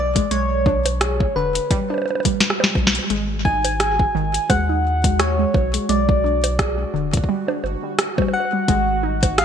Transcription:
0.00 0.20 B1 loud
0.00 0.33 D5 loud
0.16 0.26 G#3 medium
0.16 kick loud
0.16 closed hi-hat medium
0.31 1.27 B1 loud
0.31 0.39 G#3 loud
0.31 1.37 C#5 loud
0.31 closed hi-hat medium
0.66 0.79 D4 medium
0.66 kick loud
0.86 closed hi-hat medium
0.86 high bongo medium
1.01 1.14 G#4 medium
1.01 cross-stick loud
1.01 closed hi-hat medium
1.20 kick loud
1.36 1.60 E1 medium
1.36 1.43 D3 loud
1.36 2.75 B4 loud
1.55 closed hi-hat medium
1.71 1.78 G3 loud
1.71 kick loud
1.71 closed hi-hat medium
1.90 2.00 D4 medium
1.90 high bongo soft
1.94 high bongo soft
1.98 high bongo soft
2.02 high bongo medium
2.06 high bongo medium
2.10 high bongo medium
2.15 high bongo medium
2.20 high bongo medium
2.25 2.31 G3 medium
2.25 kick loud
2.25 closed hi-hat medium
2.40 snare medium
2.40 closed hi-hat medium
2.50 cross-stick loud
2.60 2.70 G3 medium
2.60 snare medium
2.60 high bongo medium
2.75 2.99 B1 medium
2.75 kick loud
2.75 high bongo soft
2.87 snare medium
2.87 high bongo soft
2.95 3.05 G3 medium
2.95 closed hi-hat medium
2.95 high bongo soft
3.10 4.06 G#1 loud
3.10 3.18 G#3 loud
3.10 9.44 F#4 medium
3.10 closed hi-hat medium
3.45 3.58 D#4 medium
3.45 4.51 G#5 loud
3.45 kick loud
3.65 closed hi-hat medium
3.65 high bongo medium
3.80 3.93 G#4 medium
3.80 cross-stick loud
3.80 closed hi-hat medium
3.99 kick loud
4.15 4.39 G#1 medium
4.15 4.23 D#3 loud
4.34 closed hi-hat medium
4.50 5.46 D#2 medium
4.50 4.57 G#3 loud
4.50 5.21 F#5 loud
4.50 kick loud
4.50 closed hi-hat medium
4.50 high bongo medium
4.69 4.79 D#4 medium
5.04 5.10 G#3 medium
5.04 kick loud
5.04 closed hi-hat medium
5.19 5.91 C#5 loud
5.19 cross-stick loud
5.19 closed hi-hat medium
5.39 5.49 G#3 medium
5.54 5.78 B1 loud
5.54 kick loud
5.54 high bongo soft
5.74 5.84 G#3 medium
5.74 closed hi-hat medium
5.89 6.85 B1 loud
5.89 5.97 G#3 loud
5.89 7.29 D5 loud
5.89 closed hi-hat medium
6.09 kick loud
6.24 6.37 D4 medium
6.44 closed hi-hat medium
6.44 high bongo medium
6.59 6.72 G#4 medium
6.59 kick loud
6.59 cross-stick loud
6.59 closed hi-hat medium
6.94 7.18 E1 medium
6.94 7.02 D3 loud
7.13 kick loud
7.13 closed hi-hat medium
7.17 kick medium
7.24 kick medium
7.29 7.36 G3 loud
7.48 7.58 D4 medium
7.48 high bongo medium
7.64 7.76 G1 medium
7.64 high bongo medium
7.83 7.89 G3 medium
7.99 cross-stick loud
7.99 closed hi-hat medium
8.18 8.28 G3 medium
8.18 kick loud
8.18 high bongo medium
8.22 high bongo medium
8.28 high bongo medium
8.34 9.40 F#5 loud
8.34 high bongo soft
8.40 high bongo soft
8.45 high bongo soft
8.53 8.63 G3 medium
8.68 9.44 G#1 loud
8.68 8.76 G#3 loud
8.68 kick loud
8.68 closed hi-hat medium
9.03 9.16 D#4 medium
9.23 kick loud
9.23 closed hi-hat medium
9.23 high bongo medium
9.38 9.44 G#4 medium
9.38 9.44 F5 loud
9.38 cross-stick loud
9.38 closed hi-hat medium

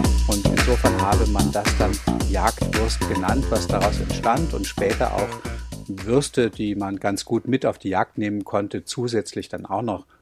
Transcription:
0.04 kick loud
0.04 closed hi-hat medium
0.04 ride medium
0.04 shaker soft
0.18 closed hi-hat soft
0.32 open hi-hat loud
0.32 shaker medium
0.45 0.54 F#1 loud
0.45 closed hi-hat soft
0.45 shaker soft
0.58 kick loud
0.58 clap loud
0.58 closed hi-hat medium
0.58 ride medium
0.58 shaker soft
0.72 closed hi-hat soft
0.72 shaker soft
0.85 1.04 F#2 loud
0.85 open hi-hat medium
0.85 high woodblock medium
0.85 shaker medium
0.99 closed hi-hat soft
0.99 high woodblock medium
0.99 shaker soft
1.12 1.21 F#2 medium
1.12 kick loud
1.12 closed hi-hat medium
1.12 ride medium
1.12 shaker soft
1.26 closed hi-hat soft
1.39 1.49 C#2 loud
1.39 open hi-hat loud
1.39 shaker medium
1.53 closed hi-hat soft
1.53 shaker soft
1.66 kick loud
1.66 clap loud
1.66 closed hi-hat medium
1.66 ride medium
1.66 shaker soft
1.80 1.89 F#2 medium
1.80 closed hi-hat soft
1.93 muted slap bass stroke soft
1.93 open hi-hat medium
1.93 shaker medium
2.07 2.16 A#1 loud
2.07 closed hi-hat soft
2.07 shaker soft
2.20 kick loud
2.20 closed hi-hat medium
2.20 ride medium
2.20 shaker soft
2.34 closed hi-hat soft
2.47 open hi-hat loud
2.47 shaker medium
2.61 2.70 F1 loud
2.61 closed hi-hat soft
2.61 shaker soft
2.74 kick loud
2.74 clap loud
2.74 closed hi-hat medium
2.74 ride medium
2.74 shaker soft
2.88 closed hi-hat soft
2.88 shaker soft
3.01 3.20 F2 loud
3.01 open hi-hat medium
3.01 high woodblock medium
3.01 shaker medium
3.15 closed hi-hat soft
3.15 high woodblock medium
3.15 shaker soft
3.28 3.38 F1 loud
3.28 kick loud
3.28 closed hi-hat medium
3.28 ride medium
3.28 shaker soft
3.42 3.51 F2 medium
3.42 closed hi-hat soft
3.42 shaker soft
3.55 3.65 F2 medium
3.55 open hi-hat loud
3.55 shaker medium
3.69 4.03 F1 loud
3.69 closed hi-hat soft
3.69 shaker soft
3.82 kick loud
3.82 clap loud
3.82 closed hi-hat medium
3.82 ride medium
3.82 shaker soft
3.96 closed hi-hat soft
3.96 shaker soft
4.10 4.19 F1 medium
4.10 open hi-hat medium
4.10 shaker medium
4.23 4.57 A#2 medium
4.23 closed hi-hat soft
4.23 high woodblock medium
4.23 shaker soft
4.37 kick loud
4.37 closed hi-hat medium
4.37 ride medium
4.37 shaker soft
4.51 closed hi-hat soft
4.64 open hi-hat loud
4.64 shaker medium
4.77 4.86 A#1 loud
4.77 closed hi-hat soft
4.77 shaker soft
4.91 kick loud
4.91 clap loud
4.91 closed hi-hat medium
4.91 ride medium
4.91 shaker soft
5.05 closed hi-hat soft
5.05 shaker soft
5.18 5.36 A#2 loud
5.18 open hi-hat medium
5.18 high woodblock medium
5.18 shaker medium
5.32 closed hi-hat soft
5.32 high woodblock medium
5.32 shaker soft
5.45 5.54 A#2 loud
5.45 kick loud
5.45 closed hi-hat medium
5.45 ride medium
5.45 shaker soft
5.59 closed hi-hat soft
5.72 5.81 G#1 loud
5.72 open hi-hat loud
5.72 shaker medium
5.86 closed hi-hat soft
5.86 shaker soft
5.99 kick loud
5.99 clap loud
5.99 closed hi-hat medium
5.99 ride medium
5.99 shaker soft
6.13 6.22 A#2 medium
6.13 closed hi-hat soft
6.26 muted slap bass stroke soft
6.26 open hi-hat medium
6.26 shaker medium
6.40 6.49 D#2 loud
6.40 closed hi-hat soft
6.40 shaker soft
6.53 kick loud
6.53 closed hi-hat medium
6.53 ride medium
6.53 shaker soft
6.67 closed hi-hat soft
6.67 shaker soft
6.80 open hi-hat loud
6.80 shaker medium
6.94 7.03 G#1 loud
6.94 closed hi-hat soft
6.94 shaker soft
7.07 kick loud
7.07 clap loud
7.07 closed hi-hat medium
7.07 ride medium
7.07 shaker soft
7.21 closed hi-hat soft
7.21 shaker soft
7.34 7.52 G#2 loud
7.34 open hi-hat medium
7.34 high woodblock medium
7.34 shaker medium
7.48 closed hi-hat soft
7.48 high woodblock medium
7.48 shaker soft
7.61 kick loud
7.61 closed hi-hat medium
7.61 ride medium
7.61 shaker soft
7.75 closed hi-hat soft
7.75 shaker soft
7.88 open hi-hat loud
7.88 shaker medium
8.02 closed hi-hat soft
8.02 shaker soft
8.15 kick loud
8.15 clap loud
8.15 closed hi-hat medium
8.15 ride medium
8.15 shaker soft
8.29 closed hi-hat soft
8.29 shaker soft
8.42 muted slap bass stroke soft
8.42 open hi-hat medium
8.42 shaker medium
8.56 8.65 C2 medium
8.56 closed hi-hat soft
8.56 high woodblock medium
8.56 shaker soft

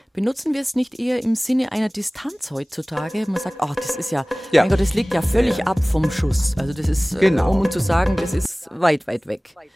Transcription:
0.41 shaker medium
0.55 shaker medium
0.68 shaker medium
0.83 shaker soft
0.95 shaker medium
1.09 shaker soft
1.22 shaker medium
1.36 shaker soft
1.48 shaker medium
1.63 shaker soft
1.75 shaker medium
1.90 shaker soft
2.03 shaker medium
2.16 shaker medium
2.29 shaker medium
2.43 shaker medium
2.56 shaker medium
2.69 shaker medium
2.83 shaker medium
2.97 cross-stick medium
2.97 shaker medium
3.09 shaker medium
3.24 shaker soft
3.36 cross-stick medium
3.36 shaker medium
3.51 shaker soft
3.62 shaker medium
3.77 cross-stick loud
3.77 shaker medium
3.89 cross-stick medium
3.89 shaker medium
4.04 shaker soft
4.17 shaker medium
4.31 cross-stick medium
4.31 shaker medium
4.44 shaker medium
4.57 cross-stick medium
4.57 shaker medium
4.70 kick loud
4.70 crash medium
4.70 low conga medium
4.70 shaker medium
4.84 shaker medium
4.97 high conga medium
4.97 shaker medium
5.11 cross-stick medium
5.11 shaker medium
5.23 kick medium
5.23 low conga medium
5.23 shaker medium
5.38 shaker soft
5.50 cross-stick medium
5.50 high conga medium
5.50 shaker medium
5.65 shaker medium
5.77 kick loud
5.77 shaker medium
5.92 shaker medium
6.03 cross-stick medium
6.03 high conga medium
6.03 shaker medium
6.19 kick medium
6.19 shaker soft
6.31 kick medium
6.31 shaker medium
6.45 shaker medium
6.57 high conga medium
6.57 low conga medium
6.57 shaker medium
6.72 shaker medium
6.84 kick loud
6.84 low conga medium
6.84 shaker medium
6.98 shaker medium
7.11 high conga medium
7.11 shaker medium
7.26 cross-stick medium
7.26 shaker medium
7.38 kick medium
7.38 low conga medium
7.38 shaker medium
7.52 shaker soft
7.65 cross-stick loud
7.65 high conga medium
7.65 shaker medium
7.79 mid tom medium
7.79 shaker medium
7.91 kick loud
7.91 shaker medium
8.06 cross-stick loud
8.06 shaker medium
8.17 cross-stick medium
8.17 snare medium
8.17 high conga medium
8.17 shaker medium
8.33 kick medium
8.33 shaker soft

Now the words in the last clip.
Benutzen wir es nicht eher im Sinne einer Distanz heutzutage? Man sagt, ach, das ist ja, ja. mein Gott, das liegt ja völlig ja, ja. ab vom Schuss. Also das ist, äh, genau. um zu sagen, das ist weit, weit weg